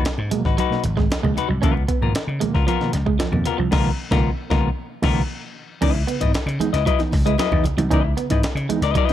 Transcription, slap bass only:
0.06 muted slap bass stroke soft
0.18 0.29 G#2 medium
0.45 0.56 G#1 medium
0.85 1.06 G#1 loud
1.10 muted slap bass stroke medium
1.24 1.35 C#2 loud
1.50 1.61 C2 medium
1.63 1.85 C#2 loud
2.01 2.13 G#2 medium
2.15 muted slap bass stroke soft
2.27 2.39 C#3 medium
2.55 2.66 C#2 medium
2.94 3.16 C#2 medium
3.20 muted slap bass stroke soft
3.32 3.43 F2 loud
3.59 3.70 C2 medium
3.72 3.90 C#2 loud
4.11 4.29 C#2 loud
4.50 4.68 C#2 loud
5.03 5.21 C#2 medium
5.82 6.04 C#2 loud
6.22 6.32 G#2 medium
6.34 muted slap bass stroke soft
6.46 6.58 C#3 medium
6.73 6.84 C#2 medium
7.13 7.35 C#2 medium
7.38 muted slap bass stroke medium
7.52 7.63 E2 loud
7.78 7.89 C2 medium
7.91 8.13 C#2 loud
8.31 8.42 G#2 medium
8.43 muted slap bass stroke soft
8.55 8.67 C#3 medium
8.82 8.93 C#2 medium

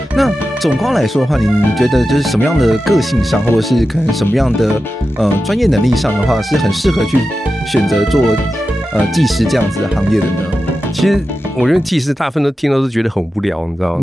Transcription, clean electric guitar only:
0.40 0.52 D4 medium
0.40 0.52 F4 medium
0.40 0.52 A4 medium
0.71 0.82 D4 medium
0.71 0.83 F4 medium
0.71 0.83 A4 medium
1.02 1.24 D4 medium
1.02 1.24 F4 medium
1.02 1.24 A4 medium
1.63 1.80 C#4 medium
1.63 1.80 E4 medium
1.63 1.80 A4 medium
2.09 2.15 C#4 medium
2.09 2.15 E4 medium
2.09 2.15 A4 medium
2.25 2.30 C#4 medium
2.25 2.30 E4 medium
2.25 2.31 A4 medium
2.40 2.56 C#4 medium
2.40 2.56 E4 medium
2.40 2.57 A4 medium
2.86 3.02 C#4 medium
2.86 3.02 E4 medium
2.86 3.03 A4 medium
3.32 3.38 C#4 medium
3.32 3.38 E4 medium
3.32 3.38 A4 medium
3.47 3.53 C#4 medium
3.47 3.53 E4 medium
3.47 3.53 A4 loud
3.62 3.78 C#4 medium
3.62 3.78 E4 medium
3.62 3.78 A4 medium
4.08 4.25 D4 medium
4.08 4.25 F4 medium
4.08 4.25 A4 loud
4.54 4.60 D4 medium
4.54 4.60 F4 medium
4.54 4.60 A4 medium
4.70 4.75 D4 medium
4.70 4.75 F4 medium
4.70 4.76 A4 medium
4.85 5.01 D4 medium
4.85 5.01 F4 medium
4.85 5.02 A4 medium
5.31 5.47 D4 medium
5.31 5.47 F4 medium
5.31 5.48 A4 medium
5.77 5.83 D4 medium
5.77 5.83 F4 medium
5.77 5.83 A4 medium
5.92 5.98 D4 medium
5.92 5.98 F4 medium
5.92 5.98 A4 medium
6.07 6.23 D4 medium
6.07 6.23 F4 medium
6.07 6.23 A4 medium
6.54 6.70 C#4 medium
6.54 6.70 E4 medium
6.54 6.70 A4 medium
6.99 7.05 C#4 medium
6.99 7.05 E4 medium
6.99 7.05 A4 medium
7.14 7.20 C#4 medium
7.14 7.21 E4 medium
7.14 7.21 A4 medium
7.30 7.46 C#4 medium
7.30 7.46 E4 medium
7.30 7.47 A4 medium
7.76 7.93 C#4 medium
7.76 7.93 E4 medium
7.76 7.93 A4 medium
8.22 8.28 C#4 medium
8.22 8.28 E4 medium
8.22 8.28 A4 medium
8.38 8.43 C#4 medium
8.38 8.44 E4 medium
8.38 8.44 A4 medium
8.53 8.69 C#4 medium
8.53 8.69 E4 medium
8.53 8.70 A4 medium
8.99 9.15 C#4 medium
8.99 9.15 E4 medium
8.99 9.16 A4 medium
9.45 9.51 C#4 medium
9.45 9.51 E4 medium
9.45 9.51 A4 medium
9.60 9.66 C#4 medium
9.60 9.66 E4 medium
9.60 9.66 A4 medium
9.75 9.92 C#4 medium
9.75 9.92 E4 medium
9.75 9.92 A4 medium
10.22 10.38 C#4 medium
10.22 10.38 E4 medium
10.22 10.38 A4 medium
10.67 10.73 C#4 medium
10.67 10.73 E4 medium
10.67 10.73 G4 medium
10.83 10.88 C#4 medium
10.83 10.89 E4 medium
10.83 10.89 A4 loud
10.98 11.14 C#4 medium
10.98 11.14 E4 medium
10.98 11.14 A4 medium
11.29 11.34 D4 medium
11.29 11.35 E4 medium
11.29 11.35 A4 medium
11.44 11.66 D4 medium
11.44 11.66 E4 medium
11.44 11.66 A4 medium

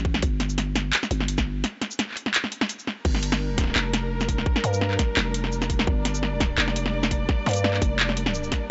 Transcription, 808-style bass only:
0.00 0.21 A1 loud
0.23 0.92 G1 loud
1.11 1.64 G1 loud
3.05 3.74 G1 loud
3.76 4.45 F1 loud
4.64 4.98 G2 medium
5.17 5.86 F1 loud
5.87 6.57 G1 loud
6.58 7.27 F1 loud
7.46 7.80 G2 loud
7.82 8.51 F1 loud

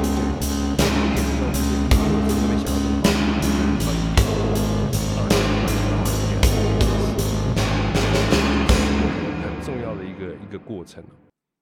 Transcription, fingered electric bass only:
0.00 0.30 C#2 medium
0.40 0.73 C#2 medium
0.78 1.11 C#2 medium
1.16 1.48 C#2 medium
1.53 1.86 C#2 medium
1.91 2.56 C#2 medium
2.66 2.99 C#2 medium
3.05 3.37 C#2 medium
3.42 3.75 C#2 medium
3.80 4.13 A1 medium
4.17 4.82 G#1 medium
4.93 5.25 G#1 medium
5.30 5.63 G#1 medium
5.68 6.00 G#1 medium
6.05 6.38 G#1 medium
6.43 7.08 G#1 medium
7.18 7.51 G#1 medium
7.56 7.89 G#1 medium
7.94 8.26 G#1 medium
8.31 8.64 C#2 medium
8.69 9.04 C#2 loud

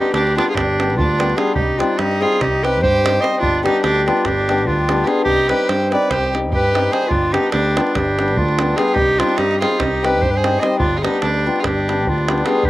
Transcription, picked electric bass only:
0.14 0.39 D2 medium
0.55 0.98 G1 loud
0.98 1.33 D2 medium
1.56 1.81 C2 medium
1.99 2.24 G2 medium
2.41 2.83 C2 loud
2.83 3.18 G2 medium
3.42 3.67 G1 medium
3.84 4.09 D2 medium
4.26 4.69 G1 loud
4.69 5.03 D2 medium
5.26 5.51 C2 medium
5.69 5.94 G2 medium
6.11 6.53 C2 medium
6.53 6.88 G2 medium
7.11 7.36 G1 medium
7.54 7.79 D2 medium
7.96 8.38 G1 loud
8.38 8.73 D2 medium
8.96 9.21 C2 medium
9.39 9.64 G2 medium
9.81 10.23 C2 medium
10.23 10.57 G2 medium
10.80 11.06 G1 loud
11.23 11.48 D2 medium
11.65 12.08 G1 medium
12.08 12.42 D2 medium
12.64 12.69 G1 medium

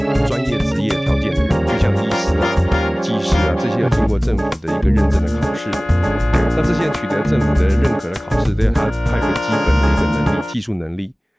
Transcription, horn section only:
1.67 1.76 G3 medium
1.67 1.77 F4 medium
1.67 1.77 A#4 medium
2.11 2.21 G3 medium
2.11 2.22 F4 medium
2.11 2.21 A#4 medium
2.41 2.52 G3 loud
2.41 2.52 F4 loud
2.41 2.52 A#4 loud
2.71 2.88 G3 loud
2.71 2.88 F4 loud
2.71 2.87 A#4 loud
3.33 3.48 G3 loud
3.33 3.49 F4 loud
3.33 3.49 A#4 loud
5.13 8.41 F3 medium
5.13 8.41 D4 medium
5.13 8.41 G#4 medium
8.76 10.54 F3 loud
8.76 10.54 D4 medium
8.76 10.54 A#4 loud

